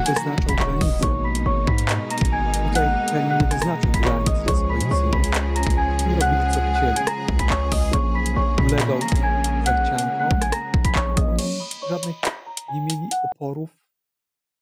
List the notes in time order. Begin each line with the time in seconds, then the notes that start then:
Already playing: D#3 F#3 A#3 F#4
0.06 G#5 G#6, closed hi-hat
0.16 A#5 A#6, cross-stick, closed hi-hat
0.38 D#1, kick
0.49 D#1 B5 B6, kick, closed hi-hat
0.59 D#1 C#5 C#6, clap
0.81 D#1 D#5 D#6, kick, open hi-hat
1.00 G#1 B2 G#3 A#3 D#4 C#5 C#6, kick, closed hi-hat
1.05 G#4
1.24 A#1 B5 B6
1.35 closed hi-hat
1.46 G#1 C#5 C#6
1.67 G#2 B5 B6, kick
1.78 closed hi-hat
1.89 clap, closed hi-hat
2.10 A#5 A#6, closed hi-hat
2.18 G#1, kick, closed hi-hat
2.25 closed hi-hat
2.32 G#5 G#6
2.54 closed hi-hat
2.75 B1 F#5 F#6, closed hi-hat
2.86 G#1
3.08 closed hi-hat
3.30 F#5 F#6
3.40 G#1, kick
3.51 G#5 G#6, cross-stick, closed hi-hat
3.62 A#5 A#6, cross-stick, closed hi-hat
3.83 G#1, kick
3.94 G#1 B5 B6, kick, closed hi-hat
4.05 G#1 C#5 C#6, clap
4.26 G#1 D#5 D#6, kick, closed hi-hat
4.46 C#2 C#3 F3 G#3 C#4 G#4 C#5 C#6, kick, closed hi-hat
4.50 C#5
4.69 B5 B6
4.80 C#3, closed hi-hat
4.91 C#2 C#5 C#6
5.13 C#2 B5 B6, kick
5.24 closed hi-hat
5.34 clap, closed hi-hat
5.56 A#5 A#6, closed hi-hat
5.63 C#2, kick, closed hi-hat
5.70 closed hi-hat
5.77 G#5 G#6
5.99 closed hi-hat
6.21 F#5 F#6, closed hi-hat
6.53 closed hi-hat
6.74 F#5 F#6
6.96 G#5 G#6, closed hi-hat
7.07 A#5 A#6, cross-stick, closed hi-hat
7.28 C#2, kick
7.39 C#2 B5 B6, kick, closed hi-hat
7.50 C#2 C#5 C#6, clap
7.72 C#2 D#5 D#6, kick, open hi-hat
7.91 A#1 C#3 F3 A#3 C#4 G#4 C#5 C#6, kick, closed hi-hat
7.95 C#5
8.15 B1 B5 B6
8.26 closed hi-hat
8.36 A#1 C#5 C#6
8.58 A#2 B5 B6, kick
8.69 closed hi-hat
8.79 clap, closed hi-hat
9.01 A#5 A#6, closed hi-hat
9.08 A#1, kick, closed hi-hat
9.16 closed hi-hat
9.23 G#5 G#6
9.44 closed hi-hat
9.66 C#2 F#5 F#6, closed hi-hat
9.77 A#1
9.98 closed hi-hat
10.20 F#5 F#6
10.31 A#1, kick
10.41 G#5 G#6, cross-stick, closed hi-hat
10.52 A#5 A#6, cross-stick, closed hi-hat
10.74 A#1, kick
10.85 A#1 B5 B6, kick, closed hi-hat
10.95 A#1 C#5 C#6, clap
11.16 A#1 F3 A#3 C#4 G#4 D#5 D#6, kick, closed hi-hat
11.38 C#5 C#6, closed hi-hat, crash
11.60 B5 B6
11.71 closed hi-hat
11.82 C#5 C#6
12.03 B5 B6, closed hi-hat
12.25 clap, closed hi-hat
12.46 A#5 A#6
12.57 closed hi-hat
12.68 G#5 G#6
12.90 closed hi-hat
13.11 F#5 F#6, closed hi-hat